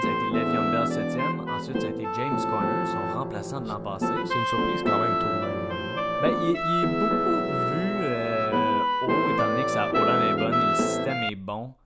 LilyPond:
<<
  \new Staff \with { instrumentName = "Bandoneon" } { \time 4/4 \key a \minor \tempo 4 = 106 c''8 e''4 d''8 c''8 b'8 c''8 a'8~ | a'4. r4. a'16 b'16 c''8~ | c''8 e''4 d''8 c''8 d''4 e''8~ | e''2. b'4 |
c''8 d''4 e''8. f''16 e''4 f''8 | }
  \new Staff \with { instrumentName = "Grand piano" } { \clef bass \time 4/4 \key a \minor <a,, a, e b c' a'>8 <e,, e, e b c' a'>2~ <e,, e, e b c' a'>8 <a,, a, e b c' a'>8 r8 | <a,, a, f a c' a'>8 <a,, a, f a c' a'>2~ <a,, a, f a c' a'>8 <a,, a, f a c' a'>8 r8 | <d, d f c' d' a'>8 <a,, a, f c' d' a'>2~ <a,, a, f c' d' a'>8 <d, d f c' d' a'>8 r8 | <e, e gis b gis'>8 <b,, b, e gis b gis'>2~ <b,, b, e gis b gis'>8 <e, e gis b gis'>8 r8 |
<a,, a, e b c' a'>4. <e,, e, e b c' a'>4. <a,, a, e b c' a'>8 r8 | }
  \new Staff \with { instrumentName = "Double bass" } { \clef bass \time 4/4 \key a \minor a,,8 e,,2~ e,,8 a,,8 r8 | a,,8 a,,2~ a,,8 a,,8 r8 | d,8 a,,2~ a,,8 d,8 r8 | e,8 b,,2~ b,,8 e,8 r8 |
a,,4. e,,4. a,,8 r8 | }
>>